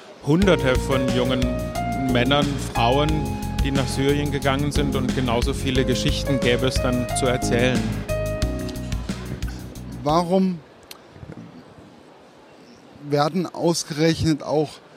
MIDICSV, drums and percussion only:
0, 0, Header, 1, 2, 480
1, 0, Start_track
1, 0, Key_signature, -5, "minor"
1, 0, Tempo, 666667
1, 302, Time_signature, 4, 2, 24, 8
1, 8737, End_track
2, 0, Start_track
2, 0, Title_t, "Drums"
2, 302, Note_on_c, 9, 36, 101
2, 302, Note_on_c, 9, 42, 86
2, 374, Note_off_c, 9, 36, 0
2, 374, Note_off_c, 9, 42, 0
2, 423, Note_on_c, 9, 42, 54
2, 495, Note_off_c, 9, 42, 0
2, 540, Note_on_c, 9, 36, 79
2, 543, Note_on_c, 9, 42, 62
2, 612, Note_off_c, 9, 36, 0
2, 615, Note_off_c, 9, 42, 0
2, 659, Note_on_c, 9, 42, 47
2, 731, Note_off_c, 9, 42, 0
2, 780, Note_on_c, 9, 38, 108
2, 852, Note_off_c, 9, 38, 0
2, 900, Note_on_c, 9, 42, 50
2, 972, Note_off_c, 9, 42, 0
2, 1023, Note_on_c, 9, 42, 66
2, 1024, Note_on_c, 9, 36, 90
2, 1095, Note_off_c, 9, 42, 0
2, 1096, Note_off_c, 9, 36, 0
2, 1144, Note_on_c, 9, 42, 50
2, 1216, Note_off_c, 9, 42, 0
2, 1262, Note_on_c, 9, 42, 82
2, 1334, Note_off_c, 9, 42, 0
2, 1383, Note_on_c, 9, 42, 45
2, 1455, Note_off_c, 9, 42, 0
2, 1502, Note_on_c, 9, 42, 65
2, 1574, Note_off_c, 9, 42, 0
2, 1624, Note_on_c, 9, 42, 50
2, 1696, Note_off_c, 9, 42, 0
2, 1742, Note_on_c, 9, 38, 103
2, 1814, Note_off_c, 9, 38, 0
2, 1864, Note_on_c, 9, 42, 46
2, 1936, Note_off_c, 9, 42, 0
2, 1984, Note_on_c, 9, 42, 64
2, 2056, Note_off_c, 9, 42, 0
2, 2103, Note_on_c, 9, 42, 43
2, 2175, Note_off_c, 9, 42, 0
2, 2222, Note_on_c, 9, 42, 83
2, 2223, Note_on_c, 9, 36, 103
2, 2294, Note_off_c, 9, 42, 0
2, 2295, Note_off_c, 9, 36, 0
2, 2343, Note_on_c, 9, 42, 57
2, 2415, Note_off_c, 9, 42, 0
2, 2466, Note_on_c, 9, 42, 61
2, 2538, Note_off_c, 9, 42, 0
2, 2581, Note_on_c, 9, 42, 50
2, 2584, Note_on_c, 9, 36, 86
2, 2653, Note_off_c, 9, 42, 0
2, 2656, Note_off_c, 9, 36, 0
2, 2703, Note_on_c, 9, 38, 103
2, 2775, Note_off_c, 9, 38, 0
2, 2823, Note_on_c, 9, 42, 46
2, 2895, Note_off_c, 9, 42, 0
2, 2943, Note_on_c, 9, 42, 65
2, 3015, Note_off_c, 9, 42, 0
2, 3065, Note_on_c, 9, 42, 50
2, 3137, Note_off_c, 9, 42, 0
2, 3183, Note_on_c, 9, 42, 81
2, 3255, Note_off_c, 9, 42, 0
2, 3304, Note_on_c, 9, 42, 44
2, 3376, Note_off_c, 9, 42, 0
2, 3422, Note_on_c, 9, 42, 63
2, 3424, Note_on_c, 9, 36, 87
2, 3494, Note_off_c, 9, 42, 0
2, 3496, Note_off_c, 9, 36, 0
2, 3545, Note_on_c, 9, 42, 48
2, 3617, Note_off_c, 9, 42, 0
2, 3663, Note_on_c, 9, 38, 105
2, 3735, Note_off_c, 9, 38, 0
2, 3786, Note_on_c, 9, 42, 42
2, 3858, Note_off_c, 9, 42, 0
2, 3903, Note_on_c, 9, 36, 86
2, 3904, Note_on_c, 9, 42, 68
2, 3975, Note_off_c, 9, 36, 0
2, 3976, Note_off_c, 9, 42, 0
2, 4023, Note_on_c, 9, 42, 46
2, 4095, Note_off_c, 9, 42, 0
2, 4143, Note_on_c, 9, 36, 104
2, 4143, Note_on_c, 9, 42, 84
2, 4215, Note_off_c, 9, 36, 0
2, 4215, Note_off_c, 9, 42, 0
2, 4264, Note_on_c, 9, 42, 58
2, 4336, Note_off_c, 9, 42, 0
2, 4381, Note_on_c, 9, 36, 82
2, 4384, Note_on_c, 9, 42, 62
2, 4453, Note_off_c, 9, 36, 0
2, 4456, Note_off_c, 9, 42, 0
2, 4502, Note_on_c, 9, 42, 48
2, 4574, Note_off_c, 9, 42, 0
2, 4623, Note_on_c, 9, 38, 103
2, 4695, Note_off_c, 9, 38, 0
2, 4743, Note_on_c, 9, 42, 50
2, 4815, Note_off_c, 9, 42, 0
2, 4865, Note_on_c, 9, 36, 90
2, 4866, Note_on_c, 9, 42, 64
2, 4937, Note_off_c, 9, 36, 0
2, 4938, Note_off_c, 9, 42, 0
2, 4987, Note_on_c, 9, 42, 48
2, 5059, Note_off_c, 9, 42, 0
2, 5103, Note_on_c, 9, 42, 82
2, 5175, Note_off_c, 9, 42, 0
2, 5225, Note_on_c, 9, 42, 45
2, 5297, Note_off_c, 9, 42, 0
2, 5342, Note_on_c, 9, 42, 62
2, 5414, Note_off_c, 9, 42, 0
2, 5464, Note_on_c, 9, 42, 49
2, 5536, Note_off_c, 9, 42, 0
2, 5581, Note_on_c, 9, 38, 104
2, 5653, Note_off_c, 9, 38, 0
2, 5704, Note_on_c, 9, 42, 44
2, 5776, Note_off_c, 9, 42, 0
2, 5825, Note_on_c, 9, 42, 66
2, 5897, Note_off_c, 9, 42, 0
2, 5946, Note_on_c, 9, 42, 46
2, 6018, Note_off_c, 9, 42, 0
2, 6063, Note_on_c, 9, 36, 99
2, 6063, Note_on_c, 9, 42, 87
2, 6135, Note_off_c, 9, 36, 0
2, 6135, Note_off_c, 9, 42, 0
2, 6186, Note_on_c, 9, 42, 55
2, 6258, Note_off_c, 9, 42, 0
2, 6305, Note_on_c, 9, 42, 63
2, 6377, Note_off_c, 9, 42, 0
2, 6423, Note_on_c, 9, 42, 47
2, 6424, Note_on_c, 9, 36, 84
2, 6495, Note_off_c, 9, 42, 0
2, 6496, Note_off_c, 9, 36, 0
2, 6545, Note_on_c, 9, 38, 103
2, 6617, Note_off_c, 9, 38, 0
2, 6665, Note_on_c, 9, 42, 50
2, 6737, Note_off_c, 9, 42, 0
2, 6786, Note_on_c, 9, 36, 87
2, 6787, Note_on_c, 9, 42, 65
2, 6858, Note_off_c, 9, 36, 0
2, 6859, Note_off_c, 9, 42, 0
2, 6906, Note_on_c, 9, 42, 51
2, 6978, Note_off_c, 9, 42, 0
2, 7022, Note_on_c, 9, 42, 81
2, 7094, Note_off_c, 9, 42, 0
2, 7144, Note_on_c, 9, 42, 46
2, 7216, Note_off_c, 9, 42, 0
2, 7264, Note_on_c, 9, 42, 65
2, 7265, Note_on_c, 9, 36, 82
2, 7336, Note_off_c, 9, 42, 0
2, 7337, Note_off_c, 9, 36, 0
2, 7386, Note_on_c, 9, 42, 50
2, 7458, Note_off_c, 9, 42, 0
2, 7504, Note_on_c, 9, 48, 54
2, 7576, Note_off_c, 9, 48, 0
2, 7743, Note_on_c, 9, 45, 79
2, 7815, Note_off_c, 9, 45, 0
2, 7864, Note_on_c, 9, 43, 79
2, 7936, Note_off_c, 9, 43, 0
2, 8737, End_track
0, 0, End_of_file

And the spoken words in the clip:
hunderte von jungen Männern, Frauen, die nach Syrien gegangen sind und genauso viele Geschichten gäbe es dann zu erzählen. Warum werden ausgerechnet auch